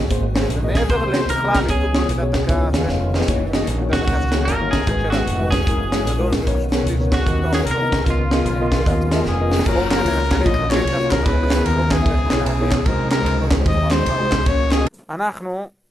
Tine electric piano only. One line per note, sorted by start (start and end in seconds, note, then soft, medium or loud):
0.10 0.72 G#2 medium
0.10 0.24 A#3 medium
0.10 0.25 F#4 medium
0.10 0.25 G#4 medium
0.10 0.25 C5 medium
0.36 0.48 A#3 medium
0.36 0.48 F#4 medium
0.36 0.48 G#4 medium
0.36 0.49 C5 medium
0.63 0.80 A#3 medium
0.63 0.80 F#4 medium
0.63 0.81 G#4 medium
0.63 0.81 D#5 medium
0.89 1.04 A#3 medium
0.89 1.04 F#4 medium
0.89 1.04 G#4 medium
0.89 1.04 C5 medium
1.16 1.27 A#3 medium
1.16 1.28 F#4 medium
1.16 1.28 G#4 medium
1.16 1.28 C5 medium
1.42 1.60 A#3 medium
1.42 1.60 F#4 medium
1.42 1.60 G#4 medium
1.42 1.61 D#5 medium
1.68 2.31 C#3 medium
1.68 1.83 B3 medium
1.68 1.83 F#4 medium
1.68 1.83 G#4 medium
1.68 1.84 C#5 medium
1.93 2.06 B3 medium
1.93 2.06 F#4 medium
1.93 2.06 G#4 medium
1.93 2.07 C#5 medium
2.21 2.39 B3 medium
2.21 2.39 F#4 medium
2.21 2.40 G#4 medium
2.21 2.40 C#5 medium
2.49 3.10 C#3 medium
2.49 2.63 B3 medium
2.49 2.63 D#4 medium
2.49 2.63 F4 medium
2.49 2.64 C#5 medium
2.74 2.88 F5 medium
2.74 2.88 G#5 medium
2.89 3.13 C#5 medium
2.89 3.13 F5 medium
3.15 3.52 B4 soft
3.15 3.52 D#5 medium
3.28 3.42 A#3 medium
3.28 3.42 D#4 medium
3.28 3.43 F#4 medium
3.28 3.43 C#5 medium
3.53 3.65 A#3 medium
3.53 3.65 D#4 medium
3.53 3.66 F#4 medium
3.53 3.66 D#5 medium
3.80 3.98 A#3 medium
3.80 3.98 D#4 medium
3.80 3.98 F#4 medium
3.80 3.99 C#5 medium
4.07 4.21 A#3 medium
4.07 4.22 D#4 medium
4.07 4.22 F#4 medium
4.07 4.22 C#5 medium
4.33 4.45 A#3 medium
4.33 4.45 D#4 medium
4.33 4.45 F#4 medium
4.33 4.46 C#5 medium
4.60 4.77 A#3 medium
4.60 4.78 D#4 medium
4.60 4.78 F#4 medium
4.60 4.78 C#5 medium
4.87 5.49 G#2 medium
4.87 5.01 G#3 medium
4.87 5.02 D#4 medium
4.87 5.02 F#4 medium
4.87 5.02 B4 medium
5.13 5.25 G#3 medium
5.13 5.25 D#4 medium
5.13 5.26 F#4 medium
5.13 5.26 B4 medium
5.40 5.57 G#3 medium
5.40 5.58 D#4 medium
5.40 5.58 F#4 medium
5.40 5.58 B4 medium
5.68 5.81 G#3 medium
5.68 5.82 E4 medium
5.68 5.82 F#4 medium
5.68 5.82 A#4 medium
5.94 6.05 G#3 medium
5.94 6.05 E4 medium
5.94 6.06 F#4 medium
5.94 6.06 C#5 medium
6.19 6.37 G#3 medium
6.19 6.37 E4 medium
6.19 6.37 F#4 medium
6.19 6.38 A#4 medium
6.46 7.08 B2 medium
6.46 6.61 B3 medium
6.46 6.61 D#4 medium
6.46 6.61 A#4 medium
6.46 6.61 C#5 medium
6.73 6.85 B3 medium
6.73 6.85 D#4 medium
6.73 6.85 A#4 medium
6.73 6.85 C#5 medium
6.99 7.17 B3 medium
6.99 7.17 D#4 medium
6.99 7.17 A#4 medium
6.99 7.18 C#5 medium
7.27 7.41 B3 medium
7.27 7.41 D#4 medium
7.27 7.41 A#4 medium
7.27 7.42 D#5 medium
7.53 7.65 B3 medium
7.53 7.65 D#4 medium
7.53 7.65 A#4 medium
7.53 7.66 C#5 medium
7.81 7.97 B3 medium
7.81 7.98 D#4 medium
7.81 7.98 A#4 medium
7.81 7.98 D#5 medium
8.07 8.69 C#3 medium
8.07 8.21 B3 medium
8.07 8.21 F4 medium
8.07 8.21 A#4 medium
8.07 8.22 D#5 medium
8.32 8.44 B3 medium
8.32 8.44 F4 medium
8.32 8.44 A#4 medium
8.32 8.45 D#5 medium
8.60 8.77 B3 medium
8.60 8.77 F4 medium
8.60 8.78 A#4 medium
8.60 8.78 D#5 medium
8.87 9.01 B3 medium
8.87 9.01 F4 medium
8.87 9.01 A#4 medium
8.87 9.01 D#5 medium
9.12 9.24 B3 medium
9.12 9.24 F4 medium
9.12 9.24 A#4 medium
9.12 9.25 D#5 medium
9.40 9.57 B3 medium
9.40 9.57 F4 medium
9.40 9.58 A#4 medium
9.40 9.58 D#5 medium
9.68 9.88 A#3 medium
9.68 9.88 F4 medium
9.68 9.89 F#4 medium
9.68 9.89 C#5 medium
9.99 10.22 A#3 medium
9.99 10.22 F4 medium
9.99 10.22 F#4 medium
9.99 10.23 C#5 medium
10.39 10.55 A#3 medium
10.39 10.55 F4 medium
10.39 10.55 F#4 medium
10.39 10.55 C#5 medium
10.70 10.83 A#3 medium
10.70 10.83 F4 medium
10.70 10.84 F#4 medium
10.70 10.84 G#4 medium
10.97 11.16 A#3 medium
10.97 11.16 F4 medium
10.97 11.16 F#4 medium
10.97 11.17 C#5 medium
11.25 11.88 C#3 medium
11.25 11.47 B3 medium
11.25 11.47 E4 medium
11.25 11.47 G#4 medium
11.25 11.47 C#5 medium
11.59 11.81 B3 medium
11.59 11.82 E4 medium
11.59 11.82 G#4 medium
11.59 11.82 A#4 medium
12.01 12.15 B3 medium
12.01 12.16 E4 medium
12.01 12.15 G#4 medium
12.01 12.16 E5 medium
12.32 12.44 B3 medium
12.32 12.44 E4 medium
12.32 12.44 G#4 medium
12.32 12.44 C#5 medium
12.60 12.77 B3 medium
12.60 12.77 E4 medium
12.60 12.78 G#4 medium
12.60 12.78 C#5 medium
12.87 13.49 C3 medium
12.87 13.08 G#3 medium
12.87 13.08 D#4 medium
12.87 13.09 F#4 medium
12.87 13.09 C5 medium
13.19 13.42 G#3 medium
13.19 13.42 D#4 medium
13.19 13.42 F#4 medium
13.19 13.42 C5 medium
13.59 13.75 G#3 medium
13.59 13.74 D#4 medium
13.59 13.75 F#4 medium
13.59 13.75 C5 medium
13.90 14.03 G#3 medium
13.90 14.03 D#4 medium
13.90 14.03 F#4 medium
13.90 14.04 C5 medium
14.20 14.37 G#3 medium
14.20 14.37 D#4 medium
14.20 14.37 F#4 medium
14.20 14.38 G#4 medium
14.48 14.89 C#3 medium
14.48 14.68 A#3 medium
14.48 14.69 C#4 medium
14.48 14.69 F#4 medium
14.48 14.69 C#5 medium
14.79 14.89 A#3 medium
14.79 14.89 C#4 medium
14.79 14.89 F#4 medium
14.79 14.89 D#5 medium